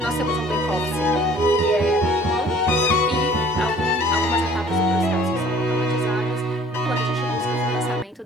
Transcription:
0.06 D#2 D#4 B4 B5
0.27 F#4 D#5 C#6
0.49 D#4 B4 B5
0.71 F#4 D#5 A#5
0.94 D#4 B4 G#5
1.15 F#4 D#5 F#5
1.37 E2 G#4 B4 B5
1.58 E2 G#4 B4 A#5
1.80 E2 G#4 B4 G#5
2.02 E2 F#4 A#4
2.24 E2 F#4 A#4
2.35 F#5
2.45 E2 F#4 A#4 F#5
2.67 D#2 F#4 B4 D#6
2.90 D#2 F#4 B4 C#6
3.11 D#2 F#4 B4 B5
3.34 D#2 F#4 A4
3.55 D#2 F#4 A4
3.68 A5
3.78 D#2 F#4 A4 A5
4.00 E2 E4 G#4 B5
4.23 A#5
4.46 G#5
4.67 F#2 E4 A#4 F#5
5.02 G#4 E5
5.13 C#5
5.36 B2 D#4 F#4 B4
6.74 B2 F#4 D#5 B5
6.86 D#4
6.96 F#4 A#5
7.09 D#4
7.18 F#4 G#5
7.29 D#4
7.40 B2 F#4 B4
7.54 D#4
7.64 F#4
7.75 D#4 F#5
7.85 F#4 F#5
7.96 D#4

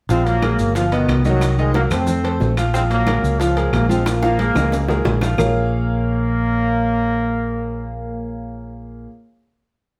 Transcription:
0.09 A#1 F3 G#3 C4 F4 F5, high bongo, high conga, maracas
0.26 F#3 A#3, high conga, high timbale, maracas
0.42 G#3 G#4 A#4, high bongo, high conga, high timbale, claves, maracas
0.58 G1, high bongo, high conga, maracas
0.75 B2 F3 F4 F5, high bongo, high conga, high timbale, maracas
0.92 B2 D#3 B3 B4 D#5, high bongo, high conga, high timbale, maracas
1.08 C2, high bongo, low bongo, high conga, high timbale, low timbale, claves, maracas
1.25 D#3 F#3 D#4 D#5, high bongo, high conga, maracas
1.41 high bongo, high conga, high timbale, claves, maracas
1.58 D#3 F3 G#3 D#4 D#5, high conga, maracas
1.74 F#3 A#3 F#4 A#4, high bongo, high conga, high timbale, maracas
1.91 F2 A3 C4 A4 C5, high bongo, high conga, low conga, high timbale, claves, maracas
2.07 high bongo, high conga, low conga, maracas
2.24 A3 A4 C5, high bongo, high conga, high timbale, maracas
2.40 A#1, high bongo, low bongo, high conga, low timbale, maracas
2.57 F3 F4 F5, high bongo, high conga, high timbale, claves, maracas
2.73 F3 G#3 C4 F4 F5, high bongo, high conga, maracas
2.90 F#3 A#3, high conga, high timbale, maracas
3.07 G#3 G#4 A#4, high bongo, high conga, high timbale, claves, maracas
3.23 C#2, high bongo, high conga, maracas
3.39 C#3 F3 F4 F5, high bongo, high conga, high timbale, maracas
3.56 G#3 G#4 A#4, high bongo, high conga, high timbale, maracas
3.73 A#1 F3 A#3, high bongo, low bongo, high conga, high timbale, low timbale, claves, maracas
3.89 F3 G#3 C4 F4 F5, high bongo, high conga, maracas
4.06 F3 A#3, high bongo, high conga, high timbale, claves, maracas
4.23 F3 F4 F5, high bongo, high conga, maracas
4.39 G#3 G#4 A#4, high conga, high timbale, maracas
4.55 C#2 G#3 G#4 A#4, high bongo, high conga, low conga, high timbale, claves, maracas
4.72 low bongo, high conga, high timbale, maracas
4.88 G#3 G#4 A#4, low bongo, high conga, low timbale, maracas
5.05 A#1, low bongo, high conga, low timbale, maracas
5.21 F3 F4 F5, low bongo, high conga, low timbale, claves, maracas
5.38 A#1 A#3 F4 G#4 A#4 C#5 F5, low bongo, low conga, low timbale, claves, maracas

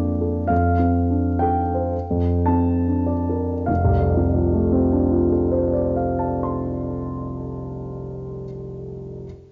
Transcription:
Already playing: F2 A#3 D4 D5 G5
0.21 A4
0.47 F2 F5
0.79 C4
1.10 D4
1.39 A4 G5
1.74 C5
2.10 F2
2.46 C4 A5
2.87 D4
3.06 D5
3.29 A#4
3.66 F1 F5
3.85 C2
4.00 F2
4.17 C3
4.35 F3
4.53 A3
4.72 C4
4.91 D4
5.11 F4
5.31 A4
5.51 C5
5.74 D5
5.96 F5
6.19 A5
6.43 C6

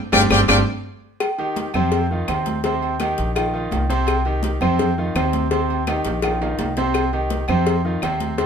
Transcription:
0.12 G1 G3 C4 D4 D5 F5 G5, cowbell, high conga, high timbale, claves
0.30 G1 G3 C4 D4 D5 F5 G5, cowbell, high conga, high timbale, claves
0.48 G1 G3 C4 D4 D5 F5 G5, cowbell, high conga, high timbale, claves
1.20 cowbell, high conga, low agogo, claves
1.38 D#3 D#4 G4, high conga, low agogo
1.56 cowbell, high conga, low timbale
1.74 F2 C3 C4 C5, low conga, low agogo, claves
1.92 cowbell, high conga, low agogo
2.11 D#3 D#4 F4, high conga
2.28 D#2 C3 C4 C5, cowbell, high conga, low timbale, low agogo, claves
2.46 cowbell, high conga
2.64 C3 C4 C5, cowbell, high conga, low agogo
2.82 high conga, low agogo
3.00 D#3 D#4 G4, cowbell, high conga, low timbale, low agogo, claves
3.18 A#1, cowbell, high conga
3.36 D#3 D#4 F4, cowbell, high conga, low agogo, claves
3.54 D#3 D#4 F4, high conga
3.71 C2, cowbell, high conga, low timbale, low agogo
3.90 C3 C4 C5, cowbell, high conga, low agogo
4.07 cowbell, high conga, low agogo, claves
4.25 D#3 D#4 G4, high conga, low agogo
4.43 cowbell, high conga, low timbale
4.61 F2 C3 C4 C5, low conga, low agogo, claves
4.79 cowbell, high conga, low conga, low agogo
4.98 D#3 D#4 F4, high conga
5.15 D#2 C3 C4 C5, cowbell, low timbale, low agogo, claves
5.33 cowbell, high conga
5.51 C3 C4 C5, cowbell, low agogo
5.70 high conga, low agogo
5.87 D#3 D#4 G4, cowbell, high conga, high timbale, low agogo, claves
6.05 A#1, cowbell, high conga, low timbale
6.22 D#3 D#4 F4, cowbell, high conga, low timbale, low agogo, claves
6.41 D#3 D#4 F4, high conga, low timbale
6.59 C2, cowbell, high conga, low timbale, low agogo
6.77 C3 C4 C5, cowbell, low timbale, low agogo
6.94 cowbell, high conga, low agogo, claves
7.13 D#3 D#4 G4, high conga, low agogo
7.30 cowbell, high conga, low timbale
7.48 F2 C3 C4 C5, low conga, low agogo, claves
7.66 cowbell, high conga, low agogo
7.85 D#3 D#4 F4, high conga
8.02 D#2 C3 C4 C5, cowbell, high conga, low timbale, low agogo, claves
8.20 cowbell, high conga
8.38 C3 C4 C5, cowbell, high conga, low agogo

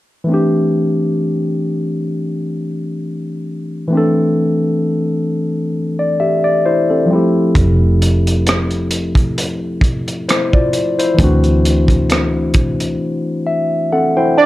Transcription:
0.24 E3 A3
0.29 C4 D4
0.34 G4
3.88 E3 A3
3.93 C4 D4
3.97 A4
5.99 D5
6.20 G4 E5
6.44 D5
6.66 E4 C5
6.90 C4 A4
7.06 F3 G3
7.11 C4 E4
7.15 A3 G4
7.55 F1, kick, closed hi-hat
8.02 closed hi-hat
8.27 closed hi-hat
8.47 cross-stick, closed hi-hat
8.71 closed hi-hat
8.91 closed hi-hat
9.15 kick, closed hi-hat
9.38 closed hi-hat
9.81 kick, closed hi-hat
10.08 closed hi-hat
10.29 E4 C5, cross-stick, closed hi-hat
10.53 F4 D5, kick
10.73 closed hi-hat
10.99 E4 C5, closed hi-hat
11.14 E3 A3
11.19 D2 C4 D4, kick, closed hi-hat
11.24 F#4
11.44 closed hi-hat
11.65 closed hi-hat
11.88 kick, closed hi-hat
12.10 cross-stick, closed hi-hat
12.54 kick, closed hi-hat
12.80 closed hi-hat
13.47 E5
13.92 C4 A4 F#5
14.17 E4 C5 G5
14.38 D5 A5

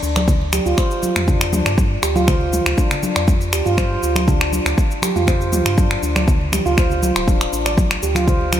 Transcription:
0.02 D2 D4, muted conga, shaker
0.16 D5, finger snap, high conga, shaker
0.28 kick, low conga, shaker
0.41 muted conga
0.53 G4, finger snap, high conga, shaker
0.66 D2 F4, shaker
0.78 C5, finger snap, kick, shaker
0.91 shaker
1.03 F4, high conga, shaker
1.16 F2, finger snap, mid tom, shaker
1.28 D4, kick, muted conga, low conga, shaker
1.41 finger snap, shaker
1.53 D2 D4, mid tom, high conga, shaker
1.66 G2 D5, finger snap, muted conga, shaker
1.78 kick, high conga, shaker
2.02 D2 G4, finger snap, muted conga, shaker
2.16 F4, high conga, shaker
2.28 C5, finger snap, kick, mid tom, low conga, shaker
2.41 muted conga
2.53 F4, mid tom, high conga, shaker
2.66 D2, finger snap, shaker
2.77 D4, kick, muted conga, high conga, shaker
2.91 finger snap, low conga, shaker
3.03 D4, high conga, shaker
3.16 F2 D5, finger snap, shaker
3.28 kick, muted conga, high conga, shaker
3.41 shaker
3.53 D2 G4, finger snap, shaker
3.66 G2 F4, muted conga, shaker
3.78 C5, finger snap, kick, high conga, shaker
4.03 D2 F4, muted conga, shaker
4.15 finger snap, high conga, shaker
4.28 D4, kick, low conga, shaker
4.41 finger snap, muted conga
4.53 D4, high conga, shaker
4.66 D2 D5, finger snap, shaker
4.78 kick, muted conga, shaker
4.91 shaker
5.02 G4, finger snap, high conga, shaker
5.16 F2 F4, mid tom, shaker
5.27 C5, finger snap, kick, muted conga, low conga, shaker
5.41 shaker
5.52 D2 F4, mid tom, high conga, shaker
5.66 G2, finger snap, muted conga, shaker
5.78 D4, kick, high conga, shaker
5.91 finger snap
6.02 D2 D4, muted conga, shaker
6.16 D5, finger snap, high conga, shaker
6.28 kick, mid tom, low conga, shaker
6.41 muted conga
6.52 G4, finger snap, mid tom, high conga, shaker
6.66 D2 F4, shaker
6.78 C5, finger snap, kick, muted conga, high conga, shaker
6.90 low conga, shaker
7.03 C2 F4, high conga, shaker
7.16 D1, finger snap, shaker
7.28 D4, kick, muted conga, high conga, shaker
7.41 finger snap, shaker
7.53 A1 D4, shaker
7.66 D5, finger snap, muted conga, shaker
7.77 kick, high conga, shaker
7.91 finger snap, closed hi-hat
8.03 D2 G4, muted conga, shaker
8.15 F4, finger snap, closed hi-hat, high conga, shaker
8.28 C5, kick, low conga, shaker
8.41 muted conga
8.52 F4, finger snap, high conga, shaker

